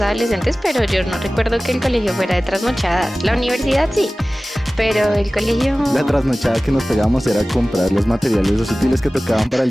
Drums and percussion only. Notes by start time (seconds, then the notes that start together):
0.07 closed hi-hat
0.18 open hi-hat
0.31 closed hi-hat
0.42 kick, closed hi-hat
0.54 closed hi-hat
0.65 open hi-hat
0.78 kick, closed hi-hat
0.89 kick, clap, closed hi-hat
1.02 closed hi-hat
1.13 open hi-hat
1.26 closed hi-hat
1.37 kick, closed hi-hat
1.49 closed hi-hat
1.60 open hi-hat
1.73 closed hi-hat
1.84 kick, clap, closed hi-hat
1.97 closed hi-hat
2.08 open hi-hat
2.20 closed hi-hat
2.31 kick, closed hi-hat
2.44 closed hi-hat
2.55 open hi-hat
2.68 closed hi-hat
2.79 kick, clap, closed hi-hat
2.91 closed hi-hat
3.02 open hi-hat
3.15 closed hi-hat
3.26 kick, closed hi-hat
3.38 closed hi-hat
3.49 open hi-hat
3.62 closed hi-hat
3.73 kick, clap, closed hi-hat
3.86 closed hi-hat
3.96 open hi-hat
4.09 closed hi-hat
4.20 kick, closed hi-hat
4.33 closed hi-hat
4.44 open hi-hat
4.56 kick
4.67 kick, clap, closed hi-hat
4.80 closed hi-hat
4.91 open hi-hat
5.04 closed hi-hat
5.15 kick, closed hi-hat
5.28 closed hi-hat
5.39 open hi-hat
5.51 closed hi-hat
5.62 kick, clap, closed hi-hat
5.75 closed hi-hat
5.85 open hi-hat
5.98 closed hi-hat
6.09 kick, closed hi-hat
6.22 closed hi-hat
6.33 open hi-hat
6.46 closed hi-hat
6.56 kick, clap, closed hi-hat
6.69 closed hi-hat
6.80 open hi-hat
6.92 closed hi-hat
7.03 kick, closed hi-hat
7.16 closed hi-hat
7.27 open hi-hat
7.40 closed hi-hat
7.51 kick, clap, closed hi-hat
7.64 closed hi-hat
7.75 open hi-hat
7.87 closed hi-hat
7.98 kick, closed hi-hat
8.11 closed hi-hat
8.22 open hi-hat
8.35 kick
8.46 kick, clap, closed hi-hat
8.59 closed hi-hat
8.70 open hi-hat
8.82 closed hi-hat
8.93 kick, closed hi-hat
9.06 closed hi-hat
9.17 open hi-hat
9.29 closed hi-hat
9.40 kick, clap, closed hi-hat